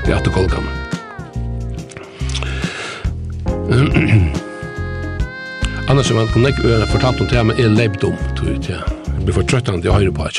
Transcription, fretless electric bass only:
X:1
M:4/4
L:1/16
Q:"Swing 16ths" 1/4=70
K:Dblyd
V:1 name="Fretless electric bass" clef=bass
C,,4 z2 B,,,2 z2 C,,2 z2 =E,,,2 | F,,,4 z2 F,,,2 z2 A,,,2 z F,,, C,,2 | D,,4 z2 C,,2 z2 D,,2 z2 =D,,2 |]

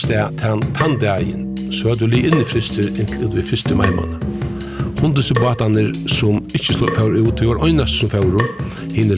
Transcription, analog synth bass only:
X:1
M:4/4
L:1/16
Q:"Swing 16ths" 1/4=79
K:Bdor
V:1 name="Analog synth bass" clef=bass
G,,,2 z F,,,3 ^B,,,4 G,,, G,,, z2 B,,,2 | C,,2 z E,,3 C,,4 B,,, B,,, z2 A,,,2 | B,,,2 z A,,,3 D,,4 B,,, B,,, z2 A,,,2 |]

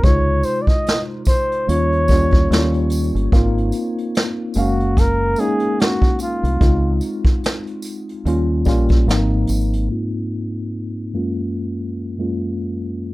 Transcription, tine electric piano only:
X:1
M:4/4
L:1/16
Q:"Swing 16ths" 1/4=73
K:Abmix
V:1 name="Tine electric piano"
[C,A,EF]6- [C,A,EF] z [=G,B,DF]2 [G,B,DF]2 [G,B,DF]4 | [B,CEF]6 [A,B,Df]4 [A,B,DE]4- [A,B,DE] z | [A,CEF]6- [A,CEF] z [=G,B,DF]2 [G,B,DF]2 [A,,F,B,CE]4 | [A,,B,CEF]4- [A,,B,CEF] z [G,,A,B,DF]4- [G,,A,B,DF] [G,,A,B,DF]4- [G,,A,B,DF] |]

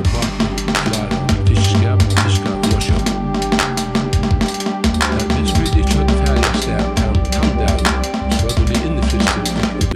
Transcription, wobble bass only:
X:1
M:4/4
L:1/8
Q:"Swing 16ths" 1/4=169
K:Gm
V:1 name="Wobble bass" clef=bass
G,,,4 F,,,3 G,,- | G,,4- G,, z G,,,2 | G,,,4 F,,,3 F,,,- | F,,, z2 D,,4- D,, |
C,,4 B,,,3 C,,- | C,,4- C,, z C,,2 | C,,4 B,,,3 B,,, |]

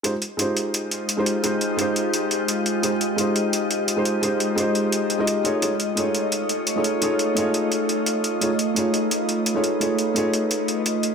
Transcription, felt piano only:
X:1
M:4/4
L:1/16
Q:"Swing 16ths" 1/4=172
K:Fm
V:1 name="Felt piano"
[A,EFGc] z3 [A,EFGc]8- [A,EFGc] [A,EFGc]3 | [A,EFGc]4 [A,EFGc]12 | [A,EFGc] z3 [A,EFGc]8- [A,EFGc] [A,EFGc]3 | [A,EFGc]4 [A,EFGc]6- [A,EFGc] [A,EFGe]3 [=A,EF^G^c]2 |
[=A,EF^G^c] z3 [A,EFGc]8- [A,EFGc] [A,EFGc]3 | [=A,EF^G^c]4 [A,EFGc]12 | [=A,EF^G^c] z3 [A,EFGc]8- [A,EFGc] [A,EFGc]3 | [=A,EF^G^c]4 [A,EFGc]12 |]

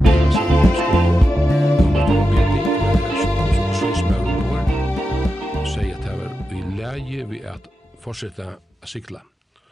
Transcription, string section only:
X:1
M:4/4
L:1/8
Q:1/4=104
K:Gdor
V:1 name="String section"
[Cc]4 [Dd]3 [Ff]- | [Ff]8 | [Gg]4 [Gg]3 [Ff]- | [Ff]6 [Ee]2 |]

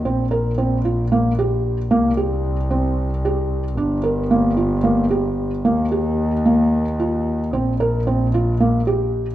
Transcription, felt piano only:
X:1
M:7/8
L:1/8
Q:1/4=112
K:Bbmix
V:1 name="Felt piano"
C B C F B, G2 | B, G2 C2 G2 | D B B, F B, G2 | B, G2 B,2 F2 |
C B C F B, G2 |]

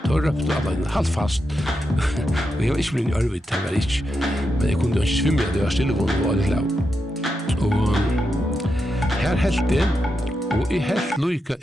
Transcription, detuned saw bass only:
X:1
M:4/4
L:1/16
Q:"Swing 16ths" 1/4=129
K:Bm
V:1 name="Detuned saw bass" clef=bass
D,,6 A,,,2 E,, z2 D,,4- D,, | D,,6 A,,,2 z8 | C,,6 B,,,2 E,, z2 C,,4- C,, | C,,6 B,,,2 z8 |
B,,,6 A,,,2 D,, z2 B,,,4- B,,, | B,,,6 A,,,2 z8 |]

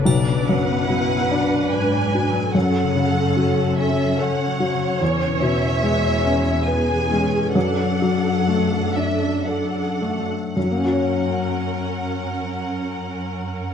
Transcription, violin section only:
X:1
M:3/4
L:1/8
Q:1/4=71
K:F#m
V:1 name="Violin section"
d f3 g2 | f3 e f2 | c e3 g2 | f3 e f2 |
f6 |]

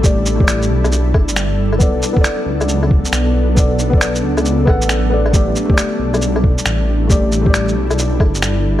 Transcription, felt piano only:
X:1
M:4/4
L:1/16
Q:"Swing 16ths" 1/4=136
K:Amix
V:1 name="Felt piano"
[A,Gd]3 [A,Gd]12- [A,Gd] | [B,Ad]3 [B,Ad]12- [B,Ad] | [B,Ad]3 [B,Ad]6- [B,Ad] [B,Af]4 [B,Ad] z | [A,Gd]3 [A,Gd]12- [A,Gd] |
[A,Gd]3 [A,Gd]12- [A,Gd] |]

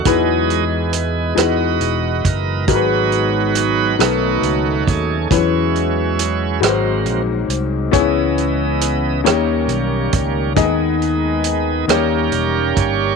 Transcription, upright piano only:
X:1
M:6/8
L:1/8
Q:3/8=46
K:G#m
V:1 name="Upright piano"
[G,DEB]2 z [G,DEB]2 z | [G,DFAB]2 z [=A,DFB]2 z | [F,G,CEB]2 z [G,DFB^B]2 z | [B,DEGc]2 z [A,D=Gc]2 z |
[A,B,DGd]2 z [A,D=Gc]2 z |]
V:2 name="Upright piano" clef=bass
E,3 z3 | G,,3 B,,3 | E,3 G,,3 | C,3 D,3 |
D,3 D,3 |]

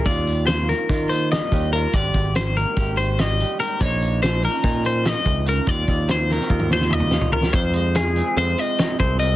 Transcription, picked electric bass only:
X:1
M:9/8
L:1/8
Q:3/8=96
K:Eb
V:1 name="Picked electric bass" clef=bass
E,,4 E,3 E,,2 | A,,, A,,,3 A,,,4 z | B,,,4 B,,3 _D,,2 | E,, E,,3 E,,4 z |
F,,4 F,, z2 C,,2 |]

